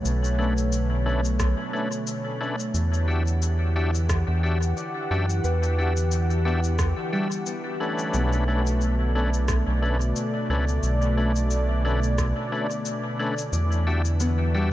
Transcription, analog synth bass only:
0.05 1.55 B1 medium
2.74 4.24 E2 loud
4.28 4.74 E2 medium
5.11 5.41 F#2 medium
5.44 6.94 E2 loud
8.14 9.64 B1 loud
9.67 10.13 B1 medium
10.50 10.80 C#2 medium
10.83 12.33 B1 medium
13.52 14.72 E2 loud

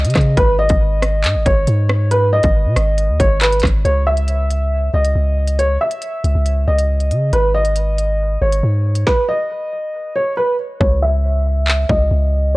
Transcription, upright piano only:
0.00 0.33 D#5 medium
0.37 0.54 B4 medium
0.59 1.42 D#5 medium
1.46 2.07 C#5 medium
2.11 2.27 B4 medium
2.33 3.16 D#5 medium
3.20 3.36 C#5 medium
3.41 3.58 B4 medium
3.85 4.01 C#5 medium
4.07 4.90 E5 medium
4.94 5.55 D#5 medium
5.59 5.75 C#5 medium
5.81 6.64 E5 medium
6.68 7.29 D#5 medium
7.33 7.49 B4 medium
7.54 8.37 D#5 medium
8.42 9.03 C#5 medium
9.07 9.23 B4 medium
9.29 10.12 D#5 medium
10.16 10.32 C#5 medium
10.37 10.53 B4 medium
10.80 10.97 C#5 medium
11.02 11.85 E5 medium
11.90 12.51 D#5 medium

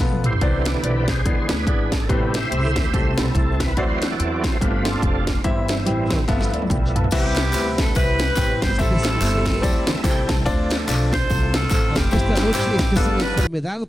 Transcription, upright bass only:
0.00 0.34 B1 medium
0.41 0.77 C2 medium
0.82 1.18 B1 medium
1.25 1.46 E2 medium
1.49 1.64 D2 medium
1.66 2.02 G#1 medium
2.09 2.45 A1 medium
2.51 2.72 C2 medium
2.76 2.90 D2 medium
2.93 3.14 C2 medium
3.18 3.33 B1 medium
3.35 3.70 C2 loud
3.77 4.13 D2 medium
4.19 4.55 E2 medium
4.62 4.97 G1 medium
5.02 5.38 F1 medium
5.44 5.80 G1 loud
5.87 6.22 A1 medium
6.29 6.50 G1 medium
6.52 6.67 D2 medium
6.70 7.06 B1 medium
7.12 7.48 C2 loud
7.53 7.89 D2 medium
7.95 8.31 C2 loud
8.37 8.58 A1 loud
8.62 8.77 G1 loud
8.79 9.15 A1 loud
9.21 9.56 G1 loud
9.63 9.98 D2 medium
10.04 10.25 C2 medium
10.29 10.43 C2 loud
10.46 10.82 D2 loud
10.88 11.23 B1 loud
11.30 11.65 C2 loud
11.71 11.92 A1 loud
11.96 12.10 F1 medium
12.13 12.48 G1 loud
12.54 12.90 A1 medium
12.96 13.31 G1 medium
13.37 13.47 A1 medium

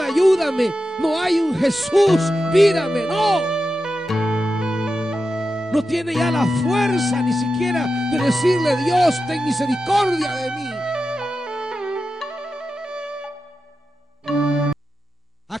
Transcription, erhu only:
0.08 1.59 A4 medium
1.58 1.84 B4 medium
1.82 2.08 D5 medium
2.08 2.83 E5 medium
2.82 3.85 D5 medium
3.84 4.09 B4 medium
4.10 4.63 A4 medium
4.61 4.89 B4 medium
4.87 5.14 D5 medium
5.13 5.90 E5 medium
6.15 6.63 B5 medium
6.66 6.94 A5 medium
6.92 7.14 G5 medium
7.13 7.18 B5 medium
7.17 7.69 A5 medium
7.69 8.21 G5 medium
8.19 8.72 B5 medium
8.71 8.98 A5 medium
8.96 9.24 G5 medium
9.22 9.73 A5 medium
9.72 10.20 G5 medium
10.21 10.65 G5 medium
10.65 10.73 G5 medium
10.71 10.96 E5 medium
10.95 11.20 D5 medium
11.19 11.48 B4 medium
11.46 11.73 A4 medium
11.71 11.97 G4 medium
11.95 12.22 A4 medium
12.21 12.31 D5 medium
12.30 12.39 E5 medium
12.38 12.45 D5 medium
12.44 12.53 E5 medium
12.52 12.62 D5 medium
12.60 12.71 E5 medium
12.69 12.78 D5 medium
12.77 12.86 E5 medium
12.84 13.23 D5 medium
14.26 14.73 D5 medium

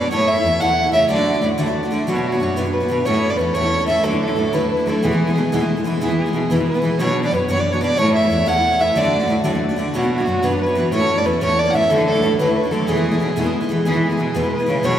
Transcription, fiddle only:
0.00 0.11 D5 loud
0.11 0.29 C#5 loud
0.28 0.62 E5 loud
0.61 0.92 F#5 loud
0.93 1.08 E5 loud
1.09 1.44 D5 loud
2.08 2.23 F#4 medium
2.25 2.58 F#4 medium
2.56 2.72 B4 medium
2.72 3.07 B4 medium
3.05 3.31 C#5 loud
3.30 3.39 D5 loud
3.37 3.56 B4 loud
3.54 3.87 C#5 loud
3.88 4.05 E5 loud
4.04 4.20 A4 loud
4.21 4.55 A4 loud
4.53 4.70 B4 loud
4.71 4.89 B4 medium
4.88 5.06 A4 medium
5.04 5.69 G#4 medium
6.02 6.17 G#4 medium
6.18 6.52 G#4 medium
6.51 6.67 B4 loud
6.68 6.98 B4 medium
7.00 7.23 C#5 loud
7.25 7.35 D5 loud
7.33 7.49 B4 medium
7.50 7.61 C#5 loud
7.60 7.74 D5 medium
7.72 7.82 C#5 loud
7.83 8.00 D5 loud
7.98 8.14 C#5 loud
8.15 8.49 E5 loud
8.48 8.82 F#5 loud
8.80 8.98 E5 loud
8.97 9.33 D5 loud
9.95 10.10 F#4 medium
10.11 10.45 F#4 medium
10.44 10.60 B4 loud
10.61 10.90 B4 medium
10.93 11.19 C#5 loud
11.18 11.27 D5 loud
11.26 11.41 B4 medium
11.42 11.60 C#5 loud
11.59 11.72 D5 loud
11.70 11.92 E5 loud
11.70 11.76 F#5 medium
11.90 12.06 A4 loud
12.07 12.37 A4 loud
12.39 12.54 B4 loud
12.55 12.73 B4 medium
12.71 12.89 A4 medium
12.88 13.53 G#4 loud
13.86 14.01 G#4 medium
14.03 14.37 G#4 medium
14.36 14.51 B4 loud
14.52 14.86 B4 medium
14.85 14.99 C#5 loud

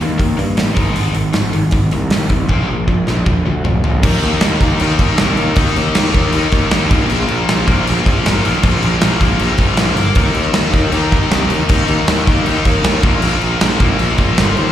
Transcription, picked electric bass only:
0.00 0.16 D#2 medium
0.20 0.36 D#2 medium
0.38 0.55 G2 medium
0.57 0.74 A1 medium
0.77 0.94 G#1 medium
0.97 1.13 G#1 medium
1.15 1.32 G#1 medium
1.35 1.51 G#1 medium
1.55 1.71 G#1 medium
1.73 1.90 G#1 medium
1.94 2.10 C2 medium
2.12 2.28 D#2 medium
2.30 2.47 C2 medium
2.49 2.66 A#1 medium
2.71 2.87 A#1 medium
2.88 3.05 A#1 medium
3.08 3.24 A#1 medium
3.27 3.44 A#1 medium
3.46 3.62 D2 medium
3.64 3.81 F1 medium
3.85 4.01 A#1 medium
4.04 4.16 D#2 medium
4.22 4.35 D#2 medium
4.42 4.55 D#2 medium
4.61 4.73 D#2 medium
4.81 5.06 D#2 medium
5.20 5.32 C2 medium
5.38 5.50 D#2 medium
5.57 5.69 D#2 loud
5.76 5.89 D#2 medium
5.96 6.08 D#2 medium
6.15 6.27 D#2 medium
6.34 6.46 D#2 medium
6.52 6.65 D#2 loud
6.74 6.86 D#2 medium
6.91 7.04 A#1 medium
7.11 7.23 A#1 loud
7.31 7.43 A#1 medium
7.49 7.62 A#1 medium
7.68 7.80 A#1 medium
7.89 8.13 A#1 medium
8.26 8.38 G1 medium
8.46 8.58 A#1 medium
8.64 8.76 A#1 medium
8.84 8.96 A#1 medium
9.03 9.15 A#1 medium
9.21 9.33 A#1 medium
9.41 9.53 A#1 medium
9.59 9.71 A#1 loud
9.78 9.90 A#1 medium
9.96 10.09 G1 medium
10.16 10.29 D#2 loud
10.34 10.47 D#2 medium
10.54 10.67 D#2 medium
10.73 10.86 D#2 medium
10.92 11.18 D#2 medium
11.31 11.44 C2 medium
11.51 11.63 D#2 medium
11.70 11.82 D#2 loud
11.88 12.01 D#2 medium
12.09 12.21 D#2 medium
12.28 12.40 D#2 medium
12.47 12.59 D#2 medium
12.65 12.78 D#2 loud
12.84 12.97 D#2 medium
13.03 13.16 A#1 medium
13.24 13.36 A#1 loud
13.43 13.55 A#1 medium
13.62 13.74 A#1 medium
13.80 13.93 A#1 medium
14.00 14.25 A#1 loud
14.38 14.50 G1 medium
14.58 14.70 D#2 medium

